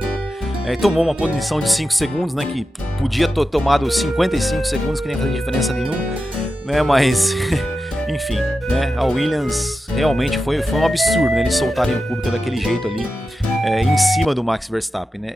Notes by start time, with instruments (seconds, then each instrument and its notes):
Already playing: upright bass G1, pan flute B4
0.01 steel-string acoustic guitar D3 F3 B3 D4 G4
0.41 upright bass C2, steel-string acoustic guitar C3 G3 A#3 D#4 G4
0.54 steel-string acoustic guitar F4
0.79 steel-string acoustic guitar C3 G3 A#3 D#4 G4
1.19 upright bass A1, steel-string acoustic guitar E3 G3 C#4 E4 F#4
1.23 steel-string acoustic guitar A4
1.33 steel-string acoustic guitar G4
1.61 steel-string acoustic guitar E3 G3 C#4 E4 A4
1.99 upright bass D2, steel-string acoustic guitar D3 F3 C4 D4 G#4
2.40 steel-string acoustic guitar D3 F3 C4 D4 G#4
2.78 upright bass G1, steel-string acoustic guitar D3 F3 B3 D4 G4
3.19 steel-string acoustic guitar D3 F3 B3 D4 G4
3.56 upright bass C2, steel-string acoustic guitar C3 G3 A#3 D#4 G4
3.85 pan flute A#4
3.96 steel-string acoustic guitar C3 G3 A#3 D#4 G4
4.35 upright bass G1, steel-string acoustic guitar C3 G3 A#3 D#4 G4, pan flute C5
4.74 steel-string acoustic guitar C3 G3 A#3 D#4 G4
4.78 pan flute A#4
5.13 upright bass B1, steel-string acoustic guitar B2 F#3 A3 D#4 F#4, pan flute B4
5.53 steel-string acoustic guitar B2 F#3 A3 D#4 F#4
5.85 steel-string acoustic guitar A4
5.92 upright bass F#1, steel-string acoustic guitar B2 F#3 A3 D#4 F#4
6.16 steel-string acoustic guitar G4
6.32 steel-string acoustic guitar B2 F#3 A3 D#4 F#4 A4
6.72 upright bass B1, steel-string acoustic guitar E3 B3 D4 G4, pan flute A4
6.99 pan flute G4
7.11 upright bass F#2, steel-string acoustic guitar E3 B3 D4 G4
7.51 upright bass E2, steel-string acoustic guitar E3 B3 D4 G4
7.55 pan flute B4
7.91 upright bass C2, steel-string acoustic guitar E3 B3 D4 G4
7.95 pan flute D5
8.30 upright bass B1, steel-string acoustic guitar E3 B3 D4 G#4
8.34 pan flute C#5
8.61 pan flute B4
8.68 upright bass C#2, steel-string acoustic guitar E3 B3 D4 G#4
9.00 pan flute A4
9.08 upright bass D2, steel-string acoustic guitar E3 B3 D4 G#4
9.14 pan flute B4
9.38 pan flute G#4
9.47 upright bass B1, steel-string acoustic guitar E3 B3 D4 G#4
9.72 muted upright bass stroke
9.88 upright bass A1, steel-string acoustic guitar C#3 E3 A3 C#4 G#4
9.92 pan flute B4
10.27 upright bass G#1, steel-string acoustic guitar C#3 E3 A3 C#4 G#4
10.57 pan flute C#5
10.66 upright bass B1, steel-string acoustic guitar C#3 E3 A3 C#4 G#4, pan flute D5
10.72 pan flute D#5
10.97 pan flute E5
11.05 upright bass C#2, steel-string acoustic guitar C#3 E3 A3 C#4 G#4
11.45 upright bass D2, steel-string acoustic guitar D3 F3 C4 D4 A4
11.50 pan flute D5
11.75 pan flute C5
11.84 upright bass A2, steel-string acoustic guitar D3 F3 C4 D4 A4, pan flute B4
12.23 upright bass G2, steel-string acoustic guitar D3 F3 B3 D4 F4 G4
12.57 steel-string acoustic guitar A4
12.62 upright bass B2, steel-string acoustic guitar D3 F3 B3 D4 G4 B4
12.98 upright bass C3, steel-string acoustic guitar G4
13.03 steel-string acoustic guitar C3 G3 B3 E4 F#4 G4
13.27 muted upright bass stroke
13.40 upright bass A2, steel-string acoustic guitar C3 G3 B3 E4 G4
13.47 pan flute G5
13.81 upright bass G2, steel-string acoustic guitar C3 G3 B3 E4 G4, pan flute F#5
14.21 upright bass F#2, steel-string acoustic guitar C3 G3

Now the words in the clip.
É, tomou uma punição de 5 segundos, né? Que podia ter tomado 55 segundos, que nem fazer diferença nenhuma, né? Mas, enfim, né? A Williams realmente foi, foi um absurdo, né? Eles soltarem o Kubica daquele jeito ali, é, em cima do Max Verstappen, né?